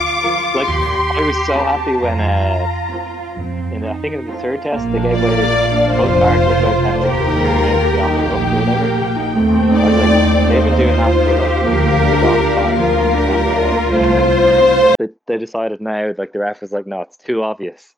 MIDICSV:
0, 0, Header, 1, 6, 480
1, 0, Start_track
1, 0, Key_signature, -2, "major"
1, 0, Tempo, 862069
1, 618, Tempo, 906344
1, 1105, Time_signature, 6, 3, 24, 8
1, 2538, Tempo, 789474
1, 3498, Tempo, 760456
1, 6858, Tempo, 748130
1, 8298, Tempo, 722892
1, 9009, End_track
2, 0, Start_track
2, 0, Title_t, "Violin section"
2, 0, Program_c, 0, 48
2, 0, Note_on_c, 0, 86, 111
2, 357, Note_off_c, 0, 86, 0
2, 367, Note_on_c, 0, 84, 90
2, 855, Note_on_c, 0, 81, 74
2, 856, Note_off_c, 0, 84, 0
2, 1103, Note_off_c, 0, 81, 0
2, 1103, Note_on_c, 0, 82, 65
2, 1824, Note_off_c, 0, 82, 0
2, 2539, Note_on_c, 0, 77, 73
2, 3953, Note_off_c, 0, 77, 0
2, 3977, Note_on_c, 0, 79, 73
2, 6107, Note_off_c, 0, 79, 0
2, 6133, Note_on_c, 0, 77, 76
2, 8288, Note_off_c, 0, 77, 0
2, 8295, Note_on_c, 0, 77, 73
2, 9009, Note_off_c, 0, 77, 0
2, 9009, End_track
3, 0, Start_track
3, 0, Title_t, "Violin section"
3, 0, Program_c, 1, 48
3, 128, Note_on_c, 1, 70, 65
3, 129, Note_off_c, 1, 70, 0
3, 129, Note_on_c, 1, 70, 65
3, 308, Note_off_c, 1, 70, 0
3, 857, Note_on_c, 1, 72, 58
3, 858, Note_on_c, 1, 70, 61
3, 1041, Note_off_c, 1, 70, 0
3, 1041, Note_off_c, 1, 72, 0
3, 1580, Note_on_c, 1, 70, 52
3, 1581, Note_on_c, 1, 72, 53
3, 1760, Note_off_c, 1, 70, 0
3, 1761, Note_off_c, 1, 72, 0
3, 2311, Note_on_c, 1, 69, 51
3, 2311, Note_on_c, 1, 72, 52
3, 2482, Note_off_c, 1, 69, 0
3, 2482, Note_off_c, 1, 72, 0
3, 2780, Note_on_c, 1, 74, 104
3, 3237, Note_off_c, 1, 74, 0
3, 3256, Note_on_c, 1, 72, 105
3, 3918, Note_off_c, 1, 72, 0
3, 3930, Note_on_c, 1, 72, 75
3, 3971, Note_on_c, 1, 70, 109
3, 3976, Note_off_c, 1, 72, 0
3, 4682, Note_on_c, 1, 67, 91
3, 4689, Note_off_c, 1, 70, 0
3, 5405, Note_off_c, 1, 67, 0
3, 5652, Note_on_c, 1, 74, 103
3, 6109, Note_off_c, 1, 74, 0
3, 6130, Note_on_c, 1, 72, 91
3, 6855, Note_off_c, 1, 72, 0
3, 6859, Note_on_c, 1, 70, 108
3, 7571, Note_off_c, 1, 70, 0
3, 7579, Note_on_c, 1, 70, 106
3, 8283, Note_off_c, 1, 70, 0
3, 8297, Note_on_c, 1, 72, 124
3, 9009, Note_off_c, 1, 72, 0
3, 9009, End_track
4, 0, Start_track
4, 0, Title_t, "Cello section"
4, 0, Program_c, 2, 48
4, 0, Note_on_c, 2, 65, 82
4, 358, Note_off_c, 2, 65, 0
4, 372, Note_on_c, 2, 67, 76
4, 1101, Note_on_c, 2, 65, 59
4, 1105, Note_off_c, 2, 67, 0
4, 1762, Note_off_c, 2, 65, 0
4, 1823, Note_on_c, 2, 60, 63
4, 2049, Note_off_c, 2, 60, 0
4, 2064, Note_on_c, 2, 63, 57
4, 2309, Note_on_c, 2, 65, 50
4, 2310, Note_off_c, 2, 63, 0
4, 2536, Note_off_c, 2, 65, 0
4, 3258, Note_on_c, 2, 65, 85
4, 3951, Note_off_c, 2, 65, 0
4, 3974, Note_on_c, 2, 67, 82
4, 4215, Note_off_c, 2, 67, 0
4, 4215, Note_on_c, 2, 65, 75
4, 4453, Note_off_c, 2, 65, 0
4, 4453, Note_on_c, 2, 67, 72
4, 4692, Note_off_c, 2, 67, 0
4, 4692, Note_on_c, 2, 58, 80
4, 5410, Note_off_c, 2, 58, 0
4, 5416, Note_on_c, 2, 60, 85
4, 6136, Note_off_c, 2, 60, 0
4, 6136, Note_on_c, 2, 63, 76
4, 6371, Note_off_c, 2, 63, 0
4, 6379, Note_on_c, 2, 65, 78
4, 6618, Note_off_c, 2, 65, 0
4, 6620, Note_on_c, 2, 67, 93
4, 7579, Note_on_c, 2, 65, 84
4, 7581, Note_off_c, 2, 67, 0
4, 7812, Note_off_c, 2, 65, 0
4, 7817, Note_on_c, 2, 67, 76
4, 8057, Note_off_c, 2, 67, 0
4, 8057, Note_on_c, 2, 65, 90
4, 9009, Note_off_c, 2, 65, 0
4, 9009, End_track
5, 0, Start_track
5, 0, Title_t, "Viola section"
5, 0, Program_c, 3, 48
5, 127, Note_on_c, 3, 53, 64
5, 127, Note_on_c, 3, 65, 57
5, 307, Note_off_c, 3, 53, 0
5, 307, Note_off_c, 3, 65, 0
5, 856, Note_on_c, 3, 60, 56
5, 856, Note_on_c, 3, 67, 57
5, 1040, Note_off_c, 3, 60, 0
5, 1040, Note_off_c, 3, 67, 0
5, 1579, Note_on_c, 3, 65, 47
5, 1580, Note_on_c, 3, 60, 50
5, 1760, Note_off_c, 3, 60, 0
5, 1760, Note_off_c, 3, 65, 0
5, 2310, Note_on_c, 3, 65, 52
5, 2311, Note_on_c, 3, 60, 52
5, 2482, Note_off_c, 3, 60, 0
5, 2482, Note_off_c, 3, 65, 0
5, 2535, Note_on_c, 3, 58, 73
5, 2657, Note_on_c, 3, 62, 61
5, 2776, Note_on_c, 3, 65, 61
5, 2778, Note_off_c, 3, 62, 0
5, 2893, Note_on_c, 3, 70, 63
5, 2898, Note_off_c, 3, 65, 0
5, 3015, Note_on_c, 3, 65, 62
5, 3017, Note_off_c, 3, 70, 0
5, 3134, Note_on_c, 3, 62, 64
5, 3138, Note_off_c, 3, 65, 0
5, 3249, Note_off_c, 3, 58, 0
5, 3257, Note_off_c, 3, 62, 0
5, 3257, Note_on_c, 3, 58, 71
5, 3374, Note_on_c, 3, 62, 62
5, 3378, Note_off_c, 3, 58, 0
5, 3495, Note_off_c, 3, 62, 0
5, 3495, Note_on_c, 3, 65, 61
5, 3617, Note_off_c, 3, 65, 0
5, 3617, Note_on_c, 3, 70, 60
5, 3736, Note_on_c, 3, 65, 63
5, 3738, Note_off_c, 3, 70, 0
5, 3854, Note_on_c, 3, 62, 63
5, 3857, Note_off_c, 3, 65, 0
5, 3976, Note_off_c, 3, 62, 0
5, 3976, Note_on_c, 3, 58, 66
5, 4088, Note_off_c, 3, 58, 0
5, 4095, Note_on_c, 3, 63, 61
5, 4215, Note_on_c, 3, 67, 63
5, 4216, Note_off_c, 3, 63, 0
5, 4335, Note_off_c, 3, 67, 0
5, 4341, Note_on_c, 3, 70, 62
5, 4455, Note_on_c, 3, 67, 59
5, 4457, Note_off_c, 3, 70, 0
5, 4573, Note_off_c, 3, 67, 0
5, 4578, Note_on_c, 3, 63, 68
5, 4695, Note_off_c, 3, 63, 0
5, 4696, Note_on_c, 3, 58, 65
5, 4814, Note_off_c, 3, 58, 0
5, 4821, Note_on_c, 3, 63, 63
5, 4937, Note_off_c, 3, 63, 0
5, 4941, Note_on_c, 3, 67, 62
5, 5057, Note_off_c, 3, 67, 0
5, 5058, Note_on_c, 3, 70, 64
5, 5175, Note_off_c, 3, 70, 0
5, 5179, Note_on_c, 3, 67, 65
5, 5295, Note_off_c, 3, 67, 0
5, 5299, Note_on_c, 3, 63, 62
5, 5412, Note_on_c, 3, 57, 67
5, 5414, Note_off_c, 3, 57, 0
5, 5414, Note_on_c, 3, 57, 76
5, 5415, Note_off_c, 3, 63, 0
5, 5535, Note_on_c, 3, 60, 64
5, 5652, Note_on_c, 3, 63, 66
5, 5653, Note_off_c, 3, 60, 0
5, 5771, Note_off_c, 3, 63, 0
5, 5776, Note_on_c, 3, 65, 64
5, 5894, Note_off_c, 3, 65, 0
5, 5896, Note_on_c, 3, 63, 64
5, 6015, Note_off_c, 3, 63, 0
5, 6015, Note_on_c, 3, 60, 67
5, 6124, Note_off_c, 3, 57, 0
5, 6132, Note_on_c, 3, 57, 71
5, 6134, Note_off_c, 3, 60, 0
5, 6253, Note_off_c, 3, 57, 0
5, 6257, Note_on_c, 3, 60, 66
5, 6374, Note_on_c, 3, 63, 69
5, 6376, Note_off_c, 3, 60, 0
5, 6495, Note_off_c, 3, 63, 0
5, 6496, Note_on_c, 3, 65, 67
5, 6614, Note_on_c, 3, 63, 67
5, 6616, Note_off_c, 3, 65, 0
5, 6735, Note_off_c, 3, 63, 0
5, 6738, Note_on_c, 3, 60, 67
5, 6858, Note_off_c, 3, 60, 0
5, 6864, Note_on_c, 3, 53, 77
5, 6864, Note_on_c, 3, 58, 71
5, 6974, Note_off_c, 3, 53, 0
5, 6980, Note_off_c, 3, 58, 0
5, 6988, Note_on_c, 3, 58, 63
5, 7105, Note_off_c, 3, 58, 0
5, 7107, Note_on_c, 3, 62, 66
5, 7225, Note_off_c, 3, 62, 0
5, 7230, Note_on_c, 3, 65, 66
5, 7346, Note_off_c, 3, 65, 0
5, 7351, Note_on_c, 3, 62, 63
5, 7466, Note_off_c, 3, 62, 0
5, 7476, Note_on_c, 3, 58, 72
5, 7587, Note_off_c, 3, 58, 0
5, 7590, Note_on_c, 3, 53, 76
5, 7702, Note_on_c, 3, 58, 67
5, 7703, Note_off_c, 3, 53, 0
5, 7819, Note_off_c, 3, 58, 0
5, 7822, Note_on_c, 3, 62, 68
5, 7939, Note_off_c, 3, 62, 0
5, 7948, Note_on_c, 3, 65, 65
5, 8063, Note_off_c, 3, 65, 0
5, 8068, Note_on_c, 3, 62, 61
5, 8183, Note_off_c, 3, 62, 0
5, 8185, Note_on_c, 3, 58, 63
5, 8301, Note_off_c, 3, 58, 0
5, 8306, Note_on_c, 3, 57, 69
5, 8308, Note_on_c, 3, 53, 70
5, 8417, Note_off_c, 3, 53, 0
5, 8422, Note_off_c, 3, 57, 0
5, 8430, Note_on_c, 3, 57, 66
5, 8546, Note_off_c, 3, 57, 0
5, 8547, Note_on_c, 3, 60, 63
5, 8664, Note_off_c, 3, 60, 0
5, 8671, Note_on_c, 3, 63, 60
5, 8785, Note_off_c, 3, 63, 0
5, 8785, Note_on_c, 3, 60, 61
5, 8901, Note_off_c, 3, 60, 0
5, 8903, Note_on_c, 3, 57, 61
5, 9009, Note_off_c, 3, 57, 0
5, 9009, End_track
6, 0, Start_track
6, 0, Title_t, "Double bass section"
6, 0, Program_c, 4, 48
6, 0, Note_on_c, 4, 38, 81
6, 242, Note_off_c, 4, 38, 0
6, 372, Note_on_c, 4, 39, 73
6, 972, Note_off_c, 4, 39, 0
6, 1101, Note_on_c, 4, 41, 69
6, 1695, Note_off_c, 4, 41, 0
6, 1822, Note_on_c, 4, 41, 63
6, 2417, Note_off_c, 4, 41, 0
6, 2539, Note_on_c, 4, 34, 82
6, 3141, Note_off_c, 4, 34, 0
6, 3257, Note_on_c, 4, 29, 78
6, 3856, Note_off_c, 4, 29, 0
6, 3978, Note_on_c, 4, 39, 86
6, 4572, Note_off_c, 4, 39, 0
6, 4691, Note_on_c, 4, 34, 76
6, 5291, Note_off_c, 4, 34, 0
6, 5415, Note_on_c, 4, 39, 81
6, 6015, Note_off_c, 4, 39, 0
6, 6134, Note_on_c, 4, 39, 82
6, 6737, Note_off_c, 4, 39, 0
6, 6861, Note_on_c, 4, 38, 87
6, 7462, Note_off_c, 4, 38, 0
6, 7577, Note_on_c, 4, 38, 88
6, 8176, Note_off_c, 4, 38, 0
6, 8295, Note_on_c, 4, 36, 84
6, 8897, Note_off_c, 4, 36, 0
6, 9009, End_track
0, 0, End_of_file